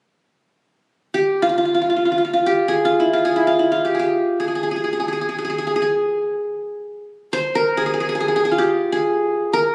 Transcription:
1.14 2.40 G4 medium
1.42 1.49 F4 medium
1.49 1.57 F4 soft
1.58 1.65 F4 soft
1.65 1.74 F4 soft
1.74 1.81 F4 soft
1.82 1.89 F4 soft
1.90 1.96 F4 soft
1.97 2.05 F4 soft
2.05 2.11 F4 soft
2.12 2.18 F4 soft
2.18 2.24 F4 soft
2.25 2.33 F4 soft
2.33 2.85 F4 soft
2.46 2.74 G4 medium
2.68 3.25 G#4 medium
2.85 3.06 F4 medium
3.00 3.19 E4 medium
3.13 3.42 F4 medium
3.25 3.91 G#4 medium
3.36 3.53 E4 medium
3.47 3.65 F4 medium
3.59 3.78 E4 medium
3.72 5.06 F4 medium
3.85 3.99 G4 medium
3.95 4.05 G#4 medium
3.99 4.46 G4 medium
4.40 4.48 G#4 medium
4.48 4.55 G#4 soft
4.55 4.63 G#4 soft
4.63 4.71 G#4 soft
4.71 4.76 G#4 soft
4.76 4.84 G#4 soft
4.84 4.92 G#4 soft
4.93 4.99 G#4 soft
5.00 5.08 G#4 soft
5.08 5.12 G#4 soft
5.13 5.21 G#4 soft
5.21 5.28 G#4 soft
5.29 5.38 G#4 soft
5.38 5.44 G#4 soft
5.45 5.49 G#4 soft
5.50 5.58 G#4 soft
5.58 5.66 G#4 soft
5.67 5.75 G#4 soft
5.76 5.82 G#4 soft
5.82 7.03 G#4 soft
7.33 8.39 C5 medium
7.55 8.68 A#4 medium
7.77 7.86 G#4 medium
7.86 7.93 G#4 soft
7.94 8.00 G#4 soft
8.00 8.08 G#4 soft
8.09 8.15 G#4 soft
8.15 8.20 G#4 soft
8.20 8.28 G#4 soft
8.28 8.36 G#4 soft
8.36 8.45 G#4 medium
8.45 8.64 G#4 medium
8.52 9.74 F4 soft
8.58 8.98 G4 medium
8.92 9.74 G#4 medium
9.53 9.74 A#4 medium

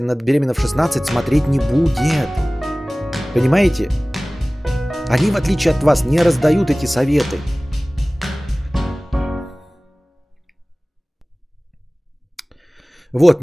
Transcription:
0.57 0.79 F#1 medium
0.57 0.83 G#3 medium
0.57 0.84 G#4 medium
0.57 kick medium
0.57 closed hi-hat medium
0.83 1.34 C#4 medium
0.83 1.57 C#5 medium
0.83 closed hi-hat medium
0.96 1.07 F#1 medium
1.09 1.30 F#1 medium
1.09 snare medium
1.09 clap medium
1.09 closed hi-hat medium
1.34 1.56 F#1 medium
1.34 2.07 F#3 soft
1.34 2.08 G#3 soft
1.34 1.60 C#4 soft
1.34 kick medium
1.34 closed hi-hat medium
1.59 1.81 F#1 medium
1.59 1.96 C#4 soft
1.59 1.99 C#5 medium
1.59 kick medium
1.59 closed hi-hat medium
1.72 snare soft
1.86 2.07 F#1 medium
1.86 kick medium
1.86 closed hi-hat medium
1.97 2.35 F#4 medium
1.97 2.37 F#5 medium
2.11 2.32 F#1 medium
2.11 snare medium
2.11 clap medium
2.11 closed hi-hat medium
2.37 2.79 G#1 medium
2.37 2.71 D#3 soft
2.37 2.71 G#3 soft
2.37 2.72 B3 soft
2.37 2.61 F4 medium
2.37 2.63 F5 medium
2.37 kick medium
2.37 closed hi-hat medium
2.62 2.87 D#4 medium
2.62 2.86 D#5 medium
2.62 closed hi-hat medium
2.88 3.36 C#4 medium
2.88 3.35 C#5 medium
2.88 closed hi-hat medium
3.01 3.11 G#1 medium
3.13 3.34 G#1 loud
3.13 3.36 D#3 soft
3.13 3.37 G#3 soft
3.13 3.37 B3 soft
3.13 snare loud
3.13 clap medium
3.13 closed hi-hat medium
3.38 3.60 G#1 medium
3.38 3.87 B3 medium
3.38 3.86 B4 medium
3.38 closed hi-hat medium
3.64 3.85 G#1 medium
3.64 kick medium
3.64 closed hi-hat medium
3.90 4.11 G#1 medium
3.90 kick medium
3.90 closed hi-hat medium
4.15 4.37 G#1 medium
4.15 snare loud
4.15 clap medium
4.15 closed hi-hat medium
4.41 4.62 G#1 medium
4.41 kick medium
4.41 closed hi-hat medium
4.65 4.87 B1 medium
4.65 4.90 B3 medium
4.65 4.89 B4 medium
4.65 kick loud
4.65 closed hi-hat medium
4.90 5.65 D#4 medium
4.90 5.63 D#5 medium
4.90 closed hi-hat medium
5.04 5.15 B1 medium
5.17 5.38 B1 medium
5.17 snare medium
5.17 clap medium
5.17 closed hi-hat medium
5.43 5.64 B1 medium
5.43 5.76 D#3 soft
5.43 5.77 F#3 soft
5.43 5.77 B3 soft
5.43 kick medium
5.43 closed hi-hat medium
5.67 5.89 B1 medium
5.67 6.42 D#4 medium
5.67 6.40 D#5 medium
5.67 kick medium
5.67 closed hi-hat medium
5.94 6.15 B1 medium
5.94 kick medium
5.94 closed hi-hat medium
6.19 6.40 B1 medium
6.19 snare loud
6.19 clap medium
6.19 closed hi-hat medium
6.42 6.66 B1 medium
6.42 8.19 F4 medium
6.42 8.18 F5 medium
6.42 closed hi-hat medium
6.69 6.91 C#2 medium
6.69 7.42 F3 soft
6.69 7.43 G#3 soft
6.69 7.43 C#4 medium
6.69 closed hi-hat medium
6.96 closed hi-hat medium
7.08 7.19 C#2 medium
7.21 7.42 C#2 loud
7.21 snare medium
7.21 clap medium
7.21 closed hi-hat medium
7.47 7.68 C#2 medium
7.47 kick medium
7.47 closed hi-hat medium
7.72 7.93 C#2 medium
7.72 kick medium
7.72 closed hi-hat medium
7.97 8.18 C#2 medium
7.97 kick medium
7.97 closed hi-hat medium
8.23 8.44 C#2 medium
8.23 snare loud
8.23 clap medium
8.23 closed hi-hat medium
8.48 8.69 C#2 medium
8.48 kick medium
8.48 closed hi-hat medium
8.74 8.88 F#1 medium
8.74 8.88 F#2 medium
8.74 8.89 A#3 medium
8.74 8.89 C#4 medium
8.74 8.89 F#4 medium
8.74 8.89 C#5 medium
8.74 kick medium
8.74 snare medium
9.12 9.36 F#1 medium
9.12 9.37 F#2 medium
9.12 9.37 A#3 medium
9.12 9.36 C#4 medium
9.12 9.37 F#4 medium
9.12 9.37 C#5 medium
9.12 kick medium
9.12 crash medium

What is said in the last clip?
на беременна в 16 смотреть не будет. Понимаете? Они, в отличие от вас, не раздают эти советы. Вот,